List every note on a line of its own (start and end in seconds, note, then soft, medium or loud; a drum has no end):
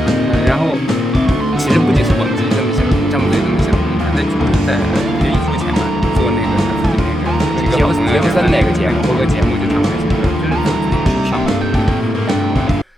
0.00 0.50 D3 medium
0.00 0.51 F4 medium
0.00 0.51 G4 medium
0.00 0.51 A#4 medium
0.00 0.70 D#5 loud
0.06 0.32 A#2 loud
0.06 0.31 D#3 medium
0.06 0.31 C4 loud
0.06 snare loud
0.06 open hi-hat medium
0.34 0.47 A#2 medium
0.34 0.46 D#3 medium
0.34 0.46 C4 medium
0.34 kick medium
0.34 open hi-hat medium
0.47 0.73 C3 medium
0.47 0.72 D#3 medium
0.47 0.72 C#4 medium
0.47 kick loud
0.47 open hi-hat medium
0.73 0.87 C3 medium
0.73 0.86 D#3 medium
0.73 0.86 C#4 medium
0.73 open hi-hat medium
0.88 1.14 A#2 medium
0.88 1.12 D#3 medium
0.88 1.12 C4 medium
0.88 snare loud
0.88 open hi-hat medium
1.14 1.28 C2 loud
1.14 1.27 D#3 medium
1.14 1.27 C4 medium
1.14 1.25 D6 loud
1.14 kick medium
1.14 open hi-hat medium
1.26 1.54 D2 medium
1.26 1.53 D3 medium
1.26 1.53 A3 loud
1.26 1.49 C4 medium
1.26 1.50 D#4 medium
1.26 1.49 F#4 medium
1.26 1.50 A4 medium
1.26 1.40 C#6 loud
1.26 kick loud
1.26 open hi-hat medium
1.41 1.55 C6 medium
1.53 1.69 D2 loud
1.53 1.68 D3 medium
1.53 1.68 A3 medium
1.53 2.13 C4 medium
1.53 2.12 D#4 medium
1.53 2.13 F#4 medium
1.53 2.14 A4 medium
1.53 1.67 F#5 medium
1.57 open hi-hat medium
1.67 1.95 A2 medium
1.67 1.94 D3 loud
1.67 1.94 B3 loud
1.67 1.81 C6 loud
1.67 snare loud
1.67 open hi-hat medium
1.80 1.94 F#5 loud
1.93 2.09 A2 loud
1.93 2.08 D3 medium
1.93 2.09 B3 medium
1.93 2.08 D5 medium
1.93 kick loud
1.93 open hi-hat medium
2.09 2.36 A#2 medium
2.09 2.34 D3 medium
2.09 2.35 C4 medium
2.09 2.22 C#5 loud
2.09 kick loud
2.09 open hi-hat medium
2.22 2.34 C5 medium
2.34 2.50 A#2 medium
2.34 2.49 D3 medium
2.34 2.50 C4 medium
2.34 3.54 A4 loud
2.34 open hi-hat medium
2.50 2.77 A2 medium
2.50 2.75 D3 medium
2.50 2.75 B3 loud
2.50 snare loud
2.50 open hi-hat medium
2.78 2.91 F#1 loud
2.78 2.90 D3 medium
2.78 2.90 B3 medium
2.78 kick medium
2.78 open hi-hat medium
2.90 3.17 G1 medium
2.90 3.16 G2 medium
2.90 3.16 D3 loud
2.90 3.12 A#3 medium
2.90 3.12 D4 medium
2.90 3.12 F4 medium
2.90 3.12 A4 medium
2.90 kick loud
2.90 open hi-hat medium
3.16 3.32 G1 medium
3.16 3.31 G2 medium
3.16 3.31 D3 medium
3.16 3.75 A#3 medium
3.16 3.75 D4 medium
3.16 3.75 F4 medium
3.16 3.76 G4 loud
3.16 open hi-hat medium
3.32 3.58 D2 medium
3.32 3.56 G2 medium
3.32 3.56 E3 loud
3.32 snare loud
3.32 open hi-hat medium
3.59 3.72 D2 loud
3.59 3.71 G2 medium
3.59 3.71 E3 medium
3.59 kick medium
3.59 open hi-hat medium
3.72 3.99 D#2 medium
3.72 3.97 G2 medium
3.72 3.97 F3 medium
3.72 kick loud
3.72 open hi-hat medium
3.98 4.13 D#2 loud
3.98 4.11 G2 medium
3.98 4.12 F3 medium
3.98 4.11 F5 medium
3.98 open hi-hat medium
4.13 4.38 D2 medium
4.13 4.37 G2 medium
4.13 4.37 E3 medium
4.13 4.51 A#5 medium
4.13 snare medium
4.39 4.53 D2 loud
4.39 4.52 G2 medium
4.39 4.52 E3 medium
4.39 mid tom medium
4.47 floor tom medium
4.52 4.80 G1 medium
4.52 4.78 G2 medium
4.52 4.78 D3 medium
4.52 4.74 A#3 medium
4.52 4.74 D4 medium
4.52 4.74 F4 medium
4.52 4.75 A4 medium
4.52 kick loud
4.52 crash loud
4.77 4.92 G2 medium
4.77 4.93 D3 medium
4.77 5.37 A#3 medium
4.77 5.37 D4 medium
4.77 5.37 F4 medium
4.77 5.38 A4 loud
4.77 open hi-hat medium
4.82 4.94 G1 medium
4.93 5.20 D2 medium
4.93 5.18 G2 medium
4.93 5.18 E3 loud
4.93 5.07 D5 medium
4.93 snare loud
4.93 open hi-hat medium
5.07 5.34 F5 medium
5.19 5.35 D2 medium
5.19 5.31 G2 medium
5.19 5.32 E3 medium
5.19 kick medium
5.19 open hi-hat medium
5.33 5.60 D#2 medium
5.33 5.58 G2 medium
5.33 5.58 F3 medium
5.33 5.48 G5 medium
5.33 kick loud
5.33 open hi-hat medium
5.48 5.61 A#5 medium
5.61 5.75 D#2 medium
5.61 5.73 G2 medium
5.61 5.74 F3 medium
5.61 5.74 D6 medium
5.61 open hi-hat medium
5.74 6.01 D2 medium
5.74 5.99 G2 medium
5.74 5.99 E3 medium
5.74 6.94 A#5 medium
5.74 snare loud
5.74 open hi-hat medium
6.02 6.16 D2 medium
6.02 6.15 G2 medium
6.02 6.15 E3 medium
6.02 kick medium
6.02 open hi-hat medium
6.16 6.43 G1 medium
6.16 6.41 G2 medium
6.16 6.41 D3 medium
6.16 6.38 A#3 medium
6.16 6.38 D4 medium
6.16 6.38 F4 medium
6.16 6.38 A4 medium
6.16 kick loud
6.16 open hi-hat medium
6.43 6.58 G1 medium
6.43 6.56 G2 medium
6.43 6.56 D3 medium
6.43 7.02 A3 loud
6.43 7.02 A#3 medium
6.43 7.03 D4 medium
6.43 7.02 F4 medium
6.43 open hi-hat medium
6.57 6.83 D2 medium
6.57 6.82 G2 medium
6.57 6.82 E3 medium
6.57 snare loud
6.57 open hi-hat medium
6.84 6.97 D2 medium
6.84 6.97 G2 medium
6.84 6.97 E3 medium
6.84 kick medium
6.84 open hi-hat medium
6.98 7.24 D#2 medium
6.98 7.22 G2 medium
6.98 7.23 F3 medium
6.98 kick loud
6.98 open hi-hat medium
7.25 7.39 D#2 medium
7.25 7.38 G2 medium
7.25 7.38 F3 medium
7.25 8.05 A#5 medium
7.25 open hi-hat medium
7.39 7.65 D2 medium
7.39 7.63 G2 medium
7.39 7.64 E3 loud
7.39 snare loud
7.39 open hi-hat medium
7.66 7.79 D2 medium
7.66 7.78 G2 medium
7.66 7.79 E3 medium
7.66 kick medium
7.66 open hi-hat medium
7.79 8.06 G1 medium
7.79 8.04 G2 medium
7.79 8.04 D3 loud
7.79 8.01 A#3 medium
7.79 8.01 D4 medium
7.79 8.01 F4 medium
7.79 8.02 A4 medium
7.79 kick loud
7.79 open hi-hat medium
8.06 8.20 G1 medium
8.06 8.20 G2 medium
8.06 8.20 D3 medium
8.06 8.64 A#3 medium
8.06 8.65 D4 medium
8.06 8.65 F4 medium
8.06 8.65 A4 medium
8.06 8.19 G5 loud
8.06 open hi-hat medium
8.19 8.46 D2 medium
8.19 8.45 G2 medium
8.19 8.45 E3 loud
8.19 8.33 F5 loud
8.19 snare loud
8.19 open hi-hat medium
8.33 8.46 G5 medium
8.47 8.61 D2 medium
8.47 8.60 G2 medium
8.47 8.60 E3 medium
8.47 8.69 G5 medium
8.47 kick medium
8.47 open hi-hat medium
8.61 8.87 D#2 medium
8.61 8.86 G2 medium
8.61 8.86 F3 medium
8.61 kick loud
8.61 open hi-hat medium
8.89 9.02 D#2 medium
8.89 9.01 G2 medium
8.89 9.01 F3 medium
8.89 open hi-hat medium
9.02 9.27 D2 medium
9.02 9.27 G2 medium
9.02 9.27 E3 loud
9.02 snare loud
9.02 open hi-hat medium
9.29 9.42 D2 medium
9.29 9.42 G2 medium
9.29 9.42 E3 medium
9.29 kick medium
9.29 open hi-hat medium
9.41 9.68 G1 medium
9.41 9.67 G2 medium
9.41 9.68 D3 loud
9.41 9.63 A#3 medium
9.41 9.63 D4 medium
9.41 9.63 F4 medium
9.41 9.63 A4 loud
9.41 kick loud
9.41 open hi-hat medium
9.67 9.83 G1 medium
9.67 9.82 G2 medium
9.67 9.82 D3 medium
9.67 10.27 A#3 medium
9.67 10.27 D4 medium
9.67 10.27 F4 medium
9.67 10.27 A4 loud
9.67 open hi-hat medium
9.83 10.10 D2 medium
9.83 10.08 G2 medium
9.83 10.08 E3 loud
9.83 snare loud
9.83 open hi-hat medium
10.10 10.24 D2 medium
10.10 10.23 G2 medium
10.10 10.23 E3 medium
10.10 kick medium
10.10 open hi-hat medium
10.24 10.50 D#2 medium
10.24 10.48 G2 medium
10.24 10.49 F3 medium
10.24 kick loud
10.24 open hi-hat medium
10.51 10.65 D#2 medium
10.51 10.64 G2 medium
10.51 10.64 F3 medium
10.51 11.30 A#5 loud
10.51 open hi-hat medium
10.64 10.90 D2 medium
10.64 10.89 G2 medium
10.64 10.89 E3 medium
10.64 snare loud
10.64 open hi-hat medium
10.92 11.05 D2 medium
10.92 11.05 G2 medium
10.92 11.05 E3 medium
10.92 kick medium
10.92 open hi-hat soft
11.04 11.32 C2 medium
11.04 11.30 C3 medium
11.04 11.30 G3 medium
11.04 11.26 A#3 medium
11.04 11.27 D4 medium
11.04 11.27 D#4 medium
11.04 11.27 G4 medium
11.04 kick loud
11.04 crash loud
11.31 11.46 C2 medium
11.31 11.45 C3 medium
11.31 11.45 G3 medium
11.31 11.90 A#3 medium
11.31 11.91 D4 medium
11.31 11.91 D#4 medium
11.31 11.91 G4 medium
11.31 11.46 G5 medium
11.31 open hi-hat medium
11.46 11.73 G2 medium
11.46 11.71 C3 medium
11.46 11.71 A3 loud
11.46 11.61 F5 loud
11.46 snare loud
11.46 open hi-hat medium
11.61 11.74 G5 medium
11.73 11.87 G2 medium
11.73 11.86 C3 medium
11.73 11.86 A3 medium
11.73 11.96 G5 loud
11.73 kick medium
11.73 open hi-hat medium
11.87 12.13 A2 medium
11.87 12.11 C3 medium
11.87 12.12 A#3 medium
11.87 kick loud
11.87 open hi-hat medium
12.14 12.28 A2 medium
12.14 12.27 C3 medium
12.14 12.27 A#3 medium
12.14 open hi-hat medium
12.28 12.55 G2 medium
12.28 12.52 C3 medium
12.28 12.53 A3 loud
12.28 12.68 G5 loud
12.28 snare loud
12.28 open hi-hat medium
12.55 12.68 A1 loud
12.55 12.67 C3 medium
12.55 12.68 A3 medium
12.55 kick medium
12.55 open hi-hat medium
12.68 12.82 G1 medium
12.68 12.82 G2 medium
12.68 12.82 D3 medium
12.68 12.82 A#3 medium
12.68 12.82 D4 medium
12.68 12.82 F4 medium
12.68 12.82 A4 medium
12.68 12.82 F5 loud
12.68 kick loud
12.68 open hi-hat medium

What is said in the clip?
嗯、然后其实不仅是我们自己这么想，詹姆斯也这么想。嗯他在就是在就一周前吧，做那个他自己那个好像几个好朋友杰弗森那那个节目播个嗯嗯节目就敞开心扉了，就是说自己受伤了，嗯就是这种。